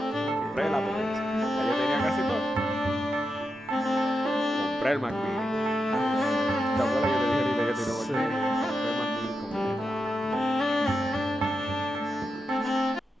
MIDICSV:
0, 0, Header, 1, 5, 480
1, 0, Start_track
1, 0, Tempo, 568182
1, 235, Time_signature, 4, 2, 24, 8
1, 3113, Tempo, 559180
1, 5993, Tempo, 549954
1, 8393, Tempo, 540054
1, 11240, End_track
2, 0, Start_track
2, 0, Title_t, "Harmonium"
2, 0, Program_c, 0, 20
2, 0, Note_on_c, 0, 69, 46
2, 326, Note_off_c, 0, 69, 0
2, 537, Note_on_c, 0, 69, 38
2, 590, Note_on_c, 0, 67, 46
2, 596, Note_off_c, 0, 69, 0
2, 780, Note_on_c, 0, 72, 38
2, 782, Note_off_c, 0, 67, 0
2, 835, Note_on_c, 0, 69, 50
2, 838, Note_off_c, 0, 72, 0
2, 1318, Note_on_c, 0, 72, 55
2, 1333, Note_off_c, 0, 69, 0
2, 1784, Note_off_c, 0, 72, 0
2, 1796, Note_on_c, 0, 72, 55
2, 2281, Note_on_c, 0, 74, 65
2, 2292, Note_off_c, 0, 72, 0
2, 2962, Note_off_c, 0, 74, 0
2, 3232, Note_on_c, 0, 72, 49
2, 3336, Note_off_c, 0, 72, 0
2, 3349, Note_on_c, 0, 72, 56
2, 3412, Note_off_c, 0, 72, 0
2, 3412, Note_on_c, 0, 74, 41
2, 3471, Note_off_c, 0, 74, 0
2, 3472, Note_on_c, 0, 72, 52
2, 3713, Note_on_c, 0, 74, 59
2, 3725, Note_off_c, 0, 72, 0
2, 4163, Note_off_c, 0, 74, 0
2, 4437, Note_on_c, 0, 67, 42
2, 4662, Note_off_c, 0, 67, 0
2, 4683, Note_on_c, 0, 69, 51
2, 5127, Note_off_c, 0, 69, 0
2, 5149, Note_on_c, 0, 72, 62
2, 5621, Note_off_c, 0, 72, 0
2, 5634, Note_on_c, 0, 72, 65
2, 6108, Note_on_c, 0, 74, 71
2, 6128, Note_off_c, 0, 72, 0
2, 6799, Note_off_c, 0, 74, 0
2, 7083, Note_on_c, 0, 72, 52
2, 7186, Note_off_c, 0, 72, 0
2, 7199, Note_on_c, 0, 72, 52
2, 7559, Note_on_c, 0, 74, 63
2, 7569, Note_off_c, 0, 72, 0
2, 8003, Note_off_c, 0, 74, 0
2, 11240, End_track
3, 0, Start_track
3, 0, Title_t, "Sarangi"
3, 0, Program_c, 1, 110
3, 0, Note_on_c, 1, 60, 80
3, 109, Note_off_c, 1, 60, 0
3, 114, Note_on_c, 1, 62, 70
3, 226, Note_off_c, 1, 62, 0
3, 486, Note_on_c, 1, 55, 73
3, 723, Note_on_c, 1, 56, 70
3, 735, Note_off_c, 1, 55, 0
3, 849, Note_off_c, 1, 56, 0
3, 849, Note_on_c, 1, 57, 70
3, 1199, Note_on_c, 1, 60, 81
3, 1212, Note_off_c, 1, 57, 0
3, 1448, Note_on_c, 1, 62, 94
3, 1461, Note_off_c, 1, 60, 0
3, 1682, Note_on_c, 1, 60, 82
3, 1695, Note_off_c, 1, 62, 0
3, 1931, Note_on_c, 1, 62, 77
3, 1944, Note_off_c, 1, 60, 0
3, 2165, Note_off_c, 1, 62, 0
3, 2174, Note_on_c, 1, 62, 74
3, 2849, Note_off_c, 1, 62, 0
3, 3134, Note_on_c, 1, 60, 75
3, 3237, Note_off_c, 1, 60, 0
3, 3252, Note_on_c, 1, 60, 82
3, 3610, Note_on_c, 1, 62, 84
3, 3623, Note_off_c, 1, 60, 0
3, 4086, Note_off_c, 1, 62, 0
3, 4331, Note_on_c, 1, 55, 67
3, 4570, Note_on_c, 1, 57, 77
3, 4583, Note_off_c, 1, 55, 0
3, 5042, Note_on_c, 1, 60, 94
3, 5055, Note_off_c, 1, 57, 0
3, 5292, Note_on_c, 1, 62, 99
3, 5304, Note_off_c, 1, 60, 0
3, 5526, Note_on_c, 1, 60, 87
3, 5539, Note_off_c, 1, 62, 0
3, 5764, Note_on_c, 1, 62, 90
3, 5777, Note_off_c, 1, 60, 0
3, 5998, Note_off_c, 1, 62, 0
3, 6001, Note_on_c, 1, 62, 91
3, 6686, Note_off_c, 1, 62, 0
3, 6960, Note_on_c, 1, 60, 77
3, 7070, Note_off_c, 1, 60, 0
3, 7085, Note_on_c, 1, 60, 82
3, 7380, Note_on_c, 1, 65, 59
3, 7393, Note_off_c, 1, 60, 0
3, 7442, Note_on_c, 1, 62, 88
3, 7455, Note_off_c, 1, 65, 0
3, 7918, Note_off_c, 1, 62, 0
3, 8160, Note_on_c, 1, 55, 69
3, 8379, Note_off_c, 1, 55, 0
3, 8398, Note_on_c, 1, 57, 73
3, 8872, Note_on_c, 1, 60, 91
3, 8885, Note_off_c, 1, 57, 0
3, 9112, Note_on_c, 1, 62, 102
3, 9126, Note_off_c, 1, 60, 0
3, 9343, Note_on_c, 1, 60, 87
3, 9357, Note_off_c, 1, 62, 0
3, 9589, Note_on_c, 1, 62, 75
3, 9602, Note_off_c, 1, 60, 0
3, 9822, Note_off_c, 1, 62, 0
3, 9828, Note_on_c, 1, 62, 78
3, 10516, Note_off_c, 1, 62, 0
3, 10792, Note_on_c, 1, 60, 80
3, 10904, Note_off_c, 1, 60, 0
3, 10914, Note_on_c, 1, 60, 88
3, 11193, Note_off_c, 1, 60, 0
3, 11240, End_track
4, 0, Start_track
4, 0, Title_t, "Tanpura"
4, 0, Program_c, 2, 104
4, 0, Note_on_c, 2, 45, 62
4, 0, Note_on_c, 2, 50, 62
4, 0, Note_on_c, 2, 57, 56
4, 101, Note_off_c, 2, 45, 0
4, 104, Note_on_c, 2, 45, 54
4, 610, Note_off_c, 2, 50, 0
4, 613, Note_on_c, 2, 50, 48
4, 1122, Note_off_c, 2, 57, 0
4, 1122, Note_on_c, 2, 57, 50
4, 1632, Note_off_c, 2, 57, 0
4, 1632, Note_on_c, 2, 57, 53
4, 2140, Note_off_c, 2, 45, 0
4, 2143, Note_on_c, 2, 45, 49
4, 2661, Note_off_c, 2, 50, 0
4, 2665, Note_on_c, 2, 50, 56
4, 3166, Note_off_c, 2, 57, 0
4, 3166, Note_on_c, 2, 57, 55
4, 3667, Note_off_c, 2, 57, 0
4, 3667, Note_on_c, 2, 57, 54
4, 4171, Note_off_c, 2, 45, 0
4, 4175, Note_on_c, 2, 45, 53
4, 4685, Note_off_c, 2, 50, 0
4, 4689, Note_on_c, 2, 50, 55
4, 5208, Note_off_c, 2, 57, 0
4, 5208, Note_on_c, 2, 57, 63
4, 5718, Note_off_c, 2, 57, 0
4, 5718, Note_on_c, 2, 57, 68
4, 6226, Note_off_c, 2, 45, 0
4, 6230, Note_on_c, 2, 45, 56
4, 6742, Note_off_c, 2, 50, 0
4, 6745, Note_on_c, 2, 50, 55
4, 7254, Note_off_c, 2, 57, 0
4, 7254, Note_on_c, 2, 57, 53
4, 7766, Note_off_c, 2, 57, 0
4, 7766, Note_on_c, 2, 57, 52
4, 8268, Note_off_c, 2, 45, 0
4, 8272, Note_on_c, 2, 45, 62
4, 8783, Note_off_c, 2, 50, 0
4, 8787, Note_on_c, 2, 50, 57
4, 9290, Note_off_c, 2, 57, 0
4, 9290, Note_on_c, 2, 57, 56
4, 9836, Note_off_c, 2, 50, 0
4, 9836, Note_on_c, 2, 50, 51
4, 10342, Note_off_c, 2, 57, 0
4, 10342, Note_on_c, 2, 57, 55
4, 10857, Note_off_c, 2, 57, 0
4, 10857, Note_on_c, 2, 57, 54
4, 11240, Note_off_c, 2, 45, 0
4, 11240, Note_off_c, 2, 50, 0
4, 11240, Note_off_c, 2, 57, 0
4, 11240, End_track
5, 0, Start_track
5, 0, Title_t, "Tabla"
5, 0, Note_on_c, 9, 62, 51
5, 81, Note_off_c, 9, 62, 0
5, 236, Note_on_c, 9, 60, 66
5, 321, Note_off_c, 9, 60, 0
5, 480, Note_on_c, 9, 37, 52
5, 565, Note_off_c, 9, 37, 0
5, 725, Note_on_c, 9, 63, 67
5, 810, Note_off_c, 9, 63, 0
5, 965, Note_on_c, 9, 60, 55
5, 1050, Note_off_c, 9, 60, 0
5, 1204, Note_on_c, 9, 63, 66
5, 1289, Note_off_c, 9, 63, 0
5, 1440, Note_on_c, 9, 60, 58
5, 1525, Note_off_c, 9, 60, 0
5, 1687, Note_on_c, 9, 60, 75
5, 1687, Note_on_c, 9, 64, 62
5, 1772, Note_off_c, 9, 60, 0
5, 1772, Note_off_c, 9, 64, 0
5, 1926, Note_on_c, 9, 64, 45
5, 2010, Note_off_c, 9, 64, 0
5, 2167, Note_on_c, 9, 60, 93
5, 2167, Note_on_c, 9, 64, 83
5, 2251, Note_off_c, 9, 60, 0
5, 2251, Note_off_c, 9, 64, 0
5, 2407, Note_on_c, 9, 64, 64
5, 2491, Note_off_c, 9, 64, 0
5, 2643, Note_on_c, 9, 60, 72
5, 2727, Note_off_c, 9, 60, 0
5, 2879, Note_on_c, 9, 62, 52
5, 2964, Note_off_c, 9, 62, 0
5, 3115, Note_on_c, 9, 60, 67
5, 3200, Note_off_c, 9, 60, 0
5, 3359, Note_on_c, 9, 60, 52
5, 3445, Note_off_c, 9, 60, 0
5, 3601, Note_on_c, 9, 62, 73
5, 3687, Note_off_c, 9, 62, 0
5, 3843, Note_on_c, 9, 62, 50
5, 3929, Note_off_c, 9, 62, 0
5, 4080, Note_on_c, 9, 62, 72
5, 4166, Note_off_c, 9, 62, 0
5, 4205, Note_on_c, 9, 62, 54
5, 4291, Note_off_c, 9, 62, 0
5, 4327, Note_on_c, 9, 37, 52
5, 4413, Note_off_c, 9, 37, 0
5, 4446, Note_on_c, 9, 62, 55
5, 4532, Note_off_c, 9, 62, 0
5, 4564, Note_on_c, 9, 63, 68
5, 4650, Note_off_c, 9, 63, 0
5, 4808, Note_on_c, 9, 60, 51
5, 4894, Note_off_c, 9, 60, 0
5, 5042, Note_on_c, 9, 63, 70
5, 5127, Note_off_c, 9, 63, 0
5, 5284, Note_on_c, 9, 60, 51
5, 5370, Note_off_c, 9, 60, 0
5, 5517, Note_on_c, 9, 60, 71
5, 5517, Note_on_c, 9, 64, 64
5, 5603, Note_off_c, 9, 60, 0
5, 5603, Note_off_c, 9, 64, 0
5, 5751, Note_on_c, 9, 64, 45
5, 5837, Note_off_c, 9, 64, 0
5, 5989, Note_on_c, 9, 60, 93
5, 5989, Note_on_c, 9, 64, 86
5, 6077, Note_off_c, 9, 60, 0
5, 6077, Note_off_c, 9, 64, 0
5, 6228, Note_on_c, 9, 64, 60
5, 6316, Note_off_c, 9, 64, 0
5, 6472, Note_on_c, 9, 60, 72
5, 6560, Note_off_c, 9, 60, 0
5, 6718, Note_on_c, 9, 37, 55
5, 6806, Note_off_c, 9, 37, 0
5, 6838, Note_on_c, 9, 62, 53
5, 6925, Note_off_c, 9, 62, 0
5, 6953, Note_on_c, 9, 60, 80
5, 7041, Note_off_c, 9, 60, 0
5, 7203, Note_on_c, 9, 60, 53
5, 7291, Note_off_c, 9, 60, 0
5, 7445, Note_on_c, 9, 62, 72
5, 7532, Note_off_c, 9, 62, 0
5, 7683, Note_on_c, 9, 62, 47
5, 7771, Note_off_c, 9, 62, 0
5, 7917, Note_on_c, 9, 62, 67
5, 8005, Note_off_c, 9, 62, 0
5, 8033, Note_on_c, 9, 62, 53
5, 8120, Note_off_c, 9, 62, 0
5, 8150, Note_on_c, 9, 37, 47
5, 8237, Note_off_c, 9, 37, 0
5, 8267, Note_on_c, 9, 62, 55
5, 8355, Note_off_c, 9, 62, 0
5, 8391, Note_on_c, 9, 63, 73
5, 8480, Note_off_c, 9, 63, 0
5, 8630, Note_on_c, 9, 60, 51
5, 8719, Note_off_c, 9, 60, 0
5, 8872, Note_on_c, 9, 63, 73
5, 8960, Note_off_c, 9, 63, 0
5, 9115, Note_on_c, 9, 60, 48
5, 9204, Note_off_c, 9, 60, 0
5, 9360, Note_on_c, 9, 60, 74
5, 9360, Note_on_c, 9, 64, 69
5, 9449, Note_off_c, 9, 60, 0
5, 9449, Note_off_c, 9, 64, 0
5, 9596, Note_on_c, 9, 64, 46
5, 9685, Note_off_c, 9, 64, 0
5, 9837, Note_on_c, 9, 60, 87
5, 9837, Note_on_c, 9, 64, 83
5, 9926, Note_off_c, 9, 60, 0
5, 9926, Note_off_c, 9, 64, 0
5, 10076, Note_on_c, 9, 64, 60
5, 10165, Note_off_c, 9, 64, 0
5, 10313, Note_on_c, 9, 60, 70
5, 10402, Note_off_c, 9, 60, 0
5, 10554, Note_on_c, 9, 37, 54
5, 10643, Note_off_c, 9, 37, 0
5, 10672, Note_on_c, 9, 62, 60
5, 10761, Note_off_c, 9, 62, 0
5, 10793, Note_on_c, 9, 60, 73
5, 10882, Note_off_c, 9, 60, 0
5, 11033, Note_on_c, 9, 60, 55
5, 11122, Note_off_c, 9, 60, 0
5, 11240, End_track
0, 0, End_of_file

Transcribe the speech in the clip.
Compré el Apple Pencil. Ya yo tenía casi todo. Compré el Mac Mini. Ah, bueno. ¿Te acuerdas que te dije ahorita que tenía un Mac Sí. Mini? Compré el Mac Mini con el M1. Y digo yo, mierda, qué maldita vaina.